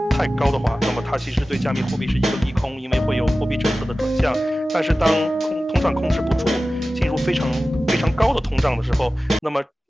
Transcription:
Already playing: G#4 G#5
0.10 A#1 C#3 G#3 C4, kick, closed hi-hat
0.45 kick, closed hi-hat
0.67 kick
0.82 snare, closed hi-hat
1.17 open hi-hat
1.37 kick
1.52 A1 C#3 F#3 G3 B3, closed hi-hat
1.74 snare
1.88 closed hi-hat
2.08 B1
2.23 snare, closed hi-hat
2.42 kick
2.57 kick, closed hi-hat
2.92 G#1 C3 G3 A#3 D#4 D#5, kick, closed hi-hat
3.28 kick, closed hi-hat
3.64 snare, closed hi-hat
3.99 C4 C5, open hi-hat
4.20 kick
4.34 D#4 D#5, closed hi-hat
4.70 closed hi-hat
4.90 G1, kick
5.04 D#4 D#5, snare, closed hi-hat
5.40 closed hi-hat
5.75 C#2 E3 G3 B3 C#4 C#5, kick, closed hi-hat
6.03 D#5
6.10 E4 E5, kick, closed hi-hat
6.31 kick
6.39 A#4
6.46 B3 B4, snare, closed hi-hat
6.82 closed hi-hat
7.02 C4 C5, kick
7.16 C2 D3 E3 A#3, closed hi-hat
7.39 snare
7.53 closed hi-hat
7.73 D2
7.88 A#1, snare, closed hi-hat
8.07 kick
8.22 E1, kick, closed hi-hat
8.44 F#1
8.58 B1, kick, closed hi-hat
8.93 kick, closed hi-hat
9.30 snare, closed hi-hat

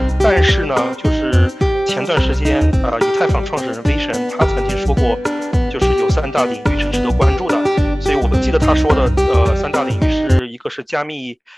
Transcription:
Already playing: C2
0.09 cabasa
0.20 G4, cabasa
0.36 D#2, cabasa
0.48 G3, kick, cabasa
0.77 C4, cross-stick, cabasa
0.93 cabasa
1.05 D#4, kick, cabasa
1.33 F2 C4, cabasa
1.49 cabasa
1.61 G4, kick, cabasa
1.89 G3, cabasa
2.05 cabasa
2.17 C2 C4, kick, cross-stick, cabasa
2.33 cabasa
2.45 D#4, cabasa
2.61 D#2, cabasa
2.73 G1 C4, kick, cabasa
3.01 G4, cross-stick, cabasa
3.17 cabasa
3.29 G3, kick, cabasa
3.57 C4, cabasa
3.73 cabasa
3.85 D4, kick, cabasa
4.13 B3, cabasa
4.30 cabasa
4.41 G1 G4, kick, cross-stick, cabasa
4.57 cabasa
4.69 G3, cabasa
4.85 B1, cabasa
4.97 B3, kick, cabasa
5.25 D4, cross-stick, cabasa
5.42 cabasa
5.53 B3, kick, cabasa
5.81 B1 G4, cabasa
5.98 cabasa
6.09 G3, kick, cabasa
6.37 B3, cabasa
6.54 cabasa
6.65 G1 D4, kick, cross-stick, cabasa
6.82 cabasa
6.93 B3, cabasa
7.09 B1, cabasa
7.21 D2 G4, kick, cabasa
7.49 D4, cross-stick, cabasa
7.65 G4, cabasa
7.78 G1 D4, kick, cabasa
8.06 G4, cabasa
8.21 C2, cabasa
8.34 C4, kick, cabasa
8.62 D#4, mid tom, cabasa
8.78 cabasa
8.90 C2 C4, kick, cross-stick, cabasa
9.06 mid tom, cabasa
9.17 G4, cabasa
9.34 D#2, cabasa
9.46 G3, kick, mid tom, cabasa
9.74 C4, cross-stick, cabasa
9.90 mid tom, cabasa
10.02 D#4, kick, cabasa
10.29 F2 C4, mid tom, cabasa

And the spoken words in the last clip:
但是呢，就是前段时间，呃，以太坊创始人 V 神他曾经说过。就是有三大领域是值得关注的，所以我记得他说的，呃，三大领域是一个是加密